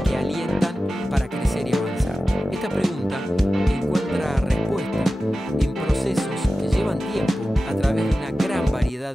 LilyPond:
<<
  \new Staff \with { instrumentName = "Analog polysynth" } { \time 4/4 \key g \dorian \tempo 4 = 108 <g bes f' a'>1~ | <g bes f' a'>1 | <g c' e' a'>1~ | <g c' e' a'>1 | }
  \new Staff \with { instrumentName = "Analog polysynth" } { \time 4/4 \key g \dorian r2 r16 <f d' a'>16 r8 <f d' a'>8 r8 | r2 r16 <f d' a'>16 r8 <f d' bes'>8 r8 | r2 r16 <e c' g'>16 r8 <e c' g'>8 r8 | r2 r16 <e c' g'>16 r8 <e c' g'>8 r8 | }
  \new Staff \with { instrumentName = "Clean electric guitar" } { \time 4/4 \key g \dorian <f bes d' a'>16 r16 <f bes d' a'>16 <f bes d' bes'>16 r8 <f bes d' a'>16 r8 <f bes d' a'>16 <f bes d' a'>16 r8 <f bes d' a'>16 r8 | <f bes d' a'>16 r16 <f bes d' a'>16 <f bes d' bes'>16 r8 <f bes d' a'>16 r8 <f bes d' a'>16 <f bes d' a'>16 r8 <f bes d' a'>16 r8 | <g c' e' a'>16 r16 <g c' e' a'>16 <g c' e' c''>16 r8 <g c' e' a'>16 r8 <g c' e' a'>16 <g c' e' a'>16 r8 <g c' e' a'>16 r8 | <g c' e' a'>16 r16 <g c' e' a'>16 <g c' e' c''>16 r8 <g c' e' a'>16 r8 <g c' e' a'>16 <g c' e' a'>16 r8 <g c' e' a'>16 r8 | }
  \new Staff \with { instrumentName = "Tuba" } { \clef bass \time 4/4 \key g \dorian g,,8 r16 g,,16 r16 g,16 r16 c,16 r8 bes,,8 r8 f,,8 | g,,8 r16 g,,16 r16 g,16 r16 f,16 g,8 r16 d,16 r16 f,16 f,,16 g,,16 | a,,8 r16 a,,16 r16 a,16 r16 d,16 r8 c,8 r8 g,,8 | a,,8 r16 a,,16 a,16 a,16 r16 g,16 a,8 r16 d,16 r16 e,16 g,,16 f,,16 | }
  \new DrumStaff \with { instrumentName = "Drums" } \drummode { \time 4/4 <hh bd>16 hh16 hh16 hh16 <hc hh sn>8 hho16 hh16 <hh bd>16 hh16 <hh bd>16 hh16 <hc hh sn>8 <hho bd>16 hh16 | <hh bd>8 hh16 hh16 <hc hh sn>8 hho16 hh16 <hh bd>8 <hh bd>16 hh16 <hc hh sn>8 hho16 <hh bd>16 | <hh bd>16 hh16 hh16 hh16 <hc hh sn>16 hh16 hho16 hh16 <hh bd>16 hh16 <hh bd>16 hh16 <hc hh sn>16 hh16 <hho bd>16 hh16 | <hh bd>16 hh16 hh16 hh16 <hc hh sn>16 hh16 <hho bd>16 hh16 <hh bd>8 <hh bd>16 hh16 <hc hh sn>8 <hh bd>16 <hh bd>16 | }
>>